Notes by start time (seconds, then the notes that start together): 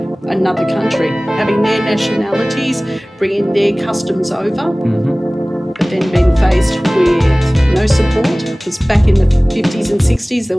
Already playing: D3 F3 A3 C4 F4
0.21 D3 F3 A3 C4 F4
0.57 C3 E3 A3 C4 E4 E5
0.80 C4 A4
0.94 C4 C5 B5
1.27 A3 E4 A4 C5
1.47 B4
1.63 C4 A4
1.98 C4 B4
2.32 C3 E3 A3 B3 C4 E4 A4 C5
3.37 D3 F3 A3 C4 F4
4.41 D3 F3 A3 C4 F4
5.79 D3 F3 A3 C4 F4, snare
6.01 snare
6.14 A1 C3 E3 A3 C4 E4 E5, kick, closed hi-hat
6.35 C4 A4, closed hi-hat
6.49 C4 C5 B5, closed hi-hat
6.71 closed hi-hat
6.85 A3 E4 A4 C5, snare, closed hi-hat
7.06 B4, muted upright bass stroke, closed hi-hat
7.19 C2 C4 A4, kick, closed hi-hat
7.41 closed hi-hat
7.55 C4 B4, kick, closed hi-hat
7.76 closed hi-hat
7.90 C3 E3 A3 B3 C4 E4 A4 C5, kick, closed hi-hat
8.11 closed hi-hat
8.24 snare, closed hi-hat
8.46 closed hi-hat
8.61 closed hi-hat
8.80 E1, closed hi-hat
8.95 F1 D3 F3 A3 C4 F4, kick, closed hi-hat
9.16 closed hi-hat
9.31 closed hi-hat
9.50 closed hi-hat
9.64 snare, closed hi-hat
9.85 muted upright bass stroke, closed hi-hat
9.99 A1 D3 F3 A3 C4 F4, kick, closed hi-hat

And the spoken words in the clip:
another country, having their nationalities, bringing their customs over. hmm But then being faced with no support, because back in the 50s and 60s there